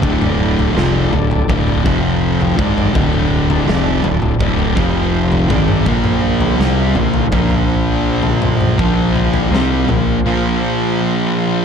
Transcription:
<<
  \new Staff \with { instrumentName = "Tonewheel organ" } { \time 4/4 \key bes \lydian \tempo 4 = 82 <d' a' d''>2~ <d' a' d''>8 <f' c'' g''>4 <d' d'' a''>8~ | <d' d'' a''>2~ <d' d'' a''>8 <f' c'' g''>4 <d' d'' a''>8 | <bes f' c''>1~ | <bes f' c''>1 | }
  \new Staff \with { instrumentName = "Distorted electric guitar" } { \clef bass \time 4/4 \key bes \lydian <d, a, d>4 <f, c f>8 <d, a,>8 <d, a, d>8 <f, c f>4 <gis, ees gis>8 | <d, a, d>4 <f, c f>8 <d, a,>8 <d, a, d>8 <f, c f>4 <gis, ees gis>8 | <bes, f bes>4 <c g c'>8 <bes, f>8 <bes, f bes>2 | <bes, f bes>4 <c g c'>8 <bes, f>8 <bes, f bes>2 | }
  \new Staff \with { instrumentName = "Distorted electric guitar" } { \clef bass \time 4/4 \key bes \lydian <d, a, d>4 <f, c f>8 <d, a,>8 <d, a, d>8 <f, c f>4 <gis, ees gis>8 | <d, a, d>4 <f, c f>8 <d, a,>8 <d, a, d>8 <f, c f>4 <gis, ees gis>8 | <bes, f bes>4 <c g c'>8 <bes, f>8 <bes, f bes>2 | <bes, f bes>4 <c g c'>8 <bes, f>8 <bes, f bes>2 | }
  \new Staff \with { instrumentName = "Fingered electric bass" } { \clef bass \time 4/4 \key bes \lydian d,,4 f,,8 d,,8 d,,8 f,,4 gis,,8 | d,,4 f,,8 d,,8 d,,8 f,,4 gis,,8 | bes,,4 c,8 bes,,8 bes,,2 | bes,,4 c,8 bes,,8 r2 | }
  \new DrumStaff \with { instrumentName = "Drums" } \drummode { \time 4/4 <bd tomfh>16 toml8 tomfh16 sn8 tomfh16 tomfh16 <bd tomfh toml>16 tomfh16 bd8 r16 tomfh16 <bd tomfh toml>16 toml16 | <bd tomfh>16 toml8 tomfh16 sn8 tomfh16 tomfh16 <bd tomfh toml>16 tomfh16 bd8 r16 tomfh16 <bd tomfh toml>16 toml16 | <bd tomfh>16 toml8 tomfh16 sn8 tomfh16 tomfh16 <bd tomfh toml>16 tomfh8. r16 tomfh16 <tomfh toml>16 toml16 | <bd tomfh>8 tomfh16 tomfh16 sn8 tomfh8 r4 r4 | }
>>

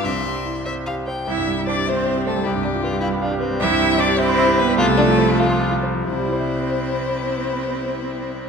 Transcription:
<<
  \new Staff \with { instrumentName = "Violin" } { \time 6/8 \key c \major \tempo 4. = 98 c'''4. r4. | e''4 d''8 c''4 a'8 | g'2~ g'8 r8 | e''4 d''8 c''4 b'8 |
a'2~ a'8 r8 | c''2.~ | c''2. | }
  \new Staff \with { instrumentName = "Grand piano" } { \time 6/8 \key c \major c,8 g8 e'8 c''8 g'8 c''8 | c,16 g,16 g16 e'16 c''16 g'16 e''16 c'''16 e''16 g'16 c''16 g16 | c,16 g,16 g16 f'16 b'16 g'16 f''16 b''16 f''16 g'16 b'16 g16 | c,16 g,16 g16 e'16 c''16 g'16 e''16 c'''16 e''16 g'16 c''16 g16 |
c,16 c16 f16 f'16 c''16 f'16 f''16 c'''16 f''16 f'16 c''16 f16 | <c, c g e' c'' e''>2.~ | <c, c g e' c'' e''>2. | }
  \new Staff \with { instrumentName = "Violin" } { \time 6/8 \key c \major e''4. e''8 f''8 g''8 | r4. c'4. | e'8 d'8 f'8 e'8 d'8 c'8~ | c'4. e'4. |
f'8 d'8 e'8 f'8. r8. | e'2.~ | e'2. | }
  \new Staff \with { instrumentName = "Cello" } { \time 6/8 \key c \major c'4. r4. | e'4 d'8 c'4 a8 | g2~ g8 r8 | e'4 d'8 c'4 b8 |
a2~ a8 r8 | c'2.~ | c'2. | }
>>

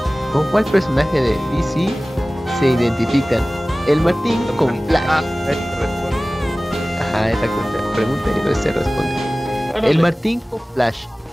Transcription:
<<
  \new Staff \with { instrumentName = "Harmonica" } { \time 4/4 \key f \minor \tempo 4 = 99 c''8 ees''8 c''2 r4 | g''8 f''4. d''8. c''16 bes'8. r16 | g''8 f''4. d''8. ees''16 f''8. r16 | c''8 ees''4 ees''8 f''8 aes''4 aes''8 | }
  \new Staff \with { instrumentName = "Clean electric guitar" } { \time 4/4 \key f \minor r1 | <f c' f'>8 <f c'>8 <f c'>8 <f c'>8 <f c'>8 <f c'>8 <f c'>8 <f c'>8 | <f c' f'>8 <f c'>8 <f c'>8 <f c'>8 <f c'>8 <f c'>8 <f c'>8 <f c'>8 | <aes ees' f'>8 <aes ees'>8 <aes ees'>8 <aes ees'>8 <aes ees'>8 <aes ees'>8 <aes ees'>8 <aes ees'>8 | }
  \new Staff \with { instrumentName = "Steel-string acoustic guitar" } { \time 4/4 \key f \minor <c ees c' ees' g'>8 <c' ees' g'>8 <ees c' ees' g'>8 <c' ees' g'>8 <c ees c' ees' g'>8 <c' ees' g'>8 <ees c' ees' g'>8 <f aes c' aes'>8 | <f, c f aes c' aes'>8 <f aes c' aes'>8 <f aes c' aes'>8 <f aes c' aes'>8 <f, c f aes c' aes'>8 <f aes c' aes'>8 <f aes c' aes'>8 <f aes c' aes'>8 | <f, c f aes c' aes'>8 <f aes c' aes'>8 <f aes c' aes'>8 <f aes c' aes'>8 <f, c f aes c' aes'>8 <f aes c' aes'>8 <f aes c' aes'>8 <f aes c' aes'>8 | <aes, ees f aes c' aes'>8 <f aes c' aes'>8 <f aes c' aes'>8 <f aes c' aes'>8 <aes, ees f aes c' aes'>8 <f aes c' aes'>8 <f aes c' aes'>8 <f aes c' aes'>8 | }
  \new Staff \with { instrumentName = "Picked electric bass" } { \clef bass \time 4/4 \key f \minor c,4. c,8 c,8 c,4 f,8~ | f,4. f,8 f,16 r16 aes,4. | f,4. f,8 f,8 f,4. | aes,4. aes,8 aes,16 r16 c4. | }
  \new DrumStaff \with { instrumentName = "Drums" } \drummode { \time 4/4 <hho bd>8 hho8 <hho sn>8 <hho bd>8 <hho bd>8 <hho bd>8 <hho sn>16 sn16 <hho bd>8 | hho8 hho8 <hho sn>8 <hho bd>8 <hho bd>8 bd8 <hho sn>16 sn16 hho8 | <hho bd>8 hho8 <hho sn>8 <hho bd>8 <hho bd>8 <hho bd>8 <hho sn>8 hho8 | <hho bd>8 hho8 <hho sn>8 <hho bd>8 <hho bd>8 <hho bd>8 <hho sn>8 hho8 | }
>>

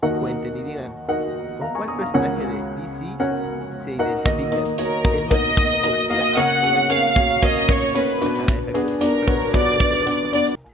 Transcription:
<<
  \new Staff \with { instrumentName = "Violin section" } { \time 4/4 \key dis \minor \tempo 4 = 114 r1 | r1 | r4 ais'4 dis''4. dis''8 | fis''4 eis''4 dis''8 cis''8 b'8. r16 |
r4 ais'4 d''4. d''8 | }
  \new Staff \with { instrumentName = "Upright piano" } { \time 4/4 \key dis \minor << { r2. <eis'' ais''>16 <gis'' cis'''>16 <ais'' dis'''>16 <eis'' ais''>16~ | <eis'' ais''>16 r2. r8. | r1 | r1 |
r1 | } \\ { <dis' fis' ais' fis''>2 <dis' fis' ais' fis''>2 | <cis' fis' ais' fis''>2 <cis' fis' ais' fis''>4. <dis' fis' ais' fis''>8 | <ais dis' fis' dis''>8 <ais dis' fis' dis''>8 <ais dis' fis' cis''>8 <ais dis' fis' dis''>8 <ais dis' fis' ais'>8 <ais dis' fis' dis''>8 <ais dis' fis' dis''>8 <ais dis' fis' eis''>8 | <ais cis' fis' cis''>8 <ais cis' fis' gis'>8 <ais cis' fis' cis''>8 <ais cis' fis' cis''>8 <ais cis' fis' cis''>8 <ais cis' fis' cis''>8 <ais cis' fis' cis''>8 <b d' fis' d''>8~ |
<b d' fis' d''>8 <b d' fis' gis'>8 <b d' fis' d''>8 <b d' fis' cis''>8 <b d' fis' d''>8 <b d' fis' d''>8 <b d' fis' d''>8 <b d' fis' d''>8 | } >> }
  \new Staff \with { instrumentName = "Upright piano" } { \clef bass \time 4/4 \key dis \minor <dis, dis>1 | <cis, cis>2.~ <cis, cis>8 r8 | dis4. r2 r8 | cis4. r2 b,8~ |
b,4 r2. | }
  \new DrumStaff \with { instrumentName = "Drums" } \drummode { \time 4/4 r4 r4 r4 r4 | r4 r4 r4 r4 | <hh bd>16 hh16 hh16 hh16 hh8 <hh bd>16 hh16 <hh bd>16 hh16 <hh bd>16 hh16 hh8 hh16 hh16 | hh8 hh16 hh16 hh8 <hh bd>16 hh16 <hh bd>8 <hh bd>16 hh16 hh16 hh16 hh16 hh16 |
<hh bd>8 hh16 hh16 hh8 <hh bd>16 hh16 <hh bd>8 <hh bd>16 hh16 hh8 hh16 hh16 | }
>>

